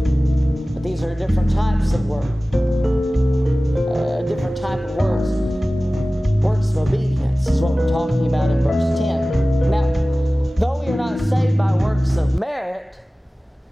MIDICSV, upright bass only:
0, 0, Header, 1, 3, 480
1, 0, Start_track
1, 0, Tempo, 618557
1, 40, Time_signature, 4, 2, 24, 8
1, 9607, End_track
2, 0, Start_track
2, 0, Title_t, "Upright bass"
2, 0, Program_c, 0, 32
2, 41, Note_on_c, 0, 36, 99
2, 409, Note_off_c, 0, 36, 0
2, 518, Note_on_c, 0, 34, 77
2, 975, Note_off_c, 0, 34, 0
2, 998, Note_on_c, 0, 29, 89
2, 1455, Note_off_c, 0, 29, 0
2, 1480, Note_on_c, 0, 33, 85
2, 1936, Note_off_c, 0, 33, 0
2, 1959, Note_on_c, 0, 34, 99
2, 2328, Note_off_c, 0, 34, 0
2, 2436, Note_on_c, 0, 36, 92
2, 2894, Note_off_c, 0, 36, 0
2, 2920, Note_on_c, 0, 34, 75
2, 3398, Note_off_c, 0, 34, 0
2, 3398, Note_on_c, 0, 31, 79
2, 3855, Note_off_c, 0, 31, 0
2, 3877, Note_on_c, 0, 32, 93
2, 4247, Note_off_c, 0, 32, 0
2, 4360, Note_on_c, 0, 30, 91
2, 4816, Note_off_c, 0, 30, 0
2, 4846, Note_on_c, 0, 32, 87
2, 5299, Note_off_c, 0, 32, 0
2, 5325, Note_on_c, 0, 36, 88
2, 5778, Note_off_c, 0, 36, 0
2, 5802, Note_on_c, 0, 37, 99
2, 6170, Note_off_c, 0, 37, 0
2, 6275, Note_on_c, 0, 35, 98
2, 6753, Note_off_c, 0, 35, 0
2, 6753, Note_on_c, 0, 40, 82
2, 7212, Note_off_c, 0, 40, 0
2, 7238, Note_on_c, 0, 36, 85
2, 7695, Note_off_c, 0, 36, 0
2, 7717, Note_on_c, 0, 37, 107
2, 8088, Note_off_c, 0, 37, 0
2, 8198, Note_on_c, 0, 39, 83
2, 8655, Note_off_c, 0, 39, 0
2, 8683, Note_on_c, 0, 44, 97
2, 9138, Note_off_c, 0, 44, 0
2, 9160, Note_on_c, 0, 36, 91
2, 9607, Note_off_c, 0, 36, 0
2, 9607, End_track
3, 0, Start_track
3, 0, Title_t, "Muted upright bass strokes"
3, 428, Note_on_c, 9, 29, 43
3, 506, Note_off_c, 9, 29, 0
3, 2345, Note_on_c, 9, 29, 42
3, 2423, Note_off_c, 9, 29, 0
3, 4271, Note_on_c, 9, 29, 43
3, 4348, Note_off_c, 9, 29, 0
3, 6190, Note_on_c, 9, 29, 45
3, 6267, Note_off_c, 9, 29, 0
3, 8106, Note_on_c, 9, 29, 38
3, 8183, Note_off_c, 9, 29, 0
3, 9607, End_track
0, 0, End_of_file